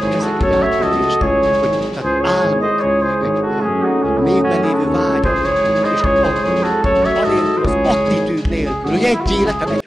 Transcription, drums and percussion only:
0.00 snare
0.11 snare
0.20 snare
0.41 kick
0.51 snare
0.71 snare
0.81 snare
0.91 snare
1.01 snare
1.21 kick
1.42 snare
1.52 snare
1.62 snare
1.71 snare
1.81 snare
1.92 snare
5.24 kick
5.35 snare
5.44 snare
5.55 snare
5.64 snare
5.74 snare
5.84 snare
6.04 kick
6.15 snare
6.23 snare
6.35 snare
6.44 snare
6.55 snare
6.64 snare
6.84 kick
6.94 snare
7.04 snare
7.14 snare
7.24 snare
7.35 snare
7.44 snare
7.65 kick
7.84 snare
7.95 snare
8.04 snare
8.15 snare
8.36 snare
8.45 kick
8.56 snare
8.65 snare
8.86 snare
8.96 snare
9.05 snare
9.26 kick
9.37 snare
9.46 snare
9.66 snare
9.77 snare

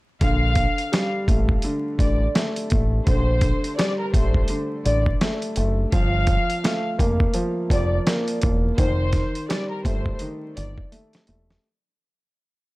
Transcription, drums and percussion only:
0.21 kick, closed hi-hat
0.55 kick, closed hi-hat
0.78 closed hi-hat
0.93 snare, closed hi-hat
1.28 kick, closed hi-hat
1.49 kick
1.62 closed hi-hat
1.99 kick, closed hi-hat
2.35 snare, closed hi-hat
2.56 closed hi-hat
2.70 kick, closed hi-hat
3.07 kick, closed hi-hat
3.41 kick, closed hi-hat
3.64 closed hi-hat
3.79 snare, closed hi-hat
4.14 kick, closed hi-hat
4.34 kick
4.48 closed hi-hat
4.86 closed hi-hat
5.06 kick
5.21 snare, closed hi-hat
5.42 closed hi-hat
5.56 closed hi-hat
5.92 kick, closed hi-hat
6.27 kick, closed hi-hat
6.50 closed hi-hat
6.64 snare, closed hi-hat
6.99 kick, closed hi-hat
7.20 kick
7.34 closed hi-hat
7.70 kick, closed hi-hat
8.07 snare, closed hi-hat
8.28 closed hi-hat
8.42 kick, closed hi-hat
8.78 kick, closed hi-hat
9.13 kick, snare, closed hi-hat
9.35 closed hi-hat
9.50 snare, closed hi-hat
9.85 kick, closed hi-hat
10.06 kick
10.19 closed hi-hat
10.57 closed hi-hat
10.78 kick
10.92 closed hi-hat
11.13 snare, closed hi-hat
11.27 closed hi-hat
11.50 snare

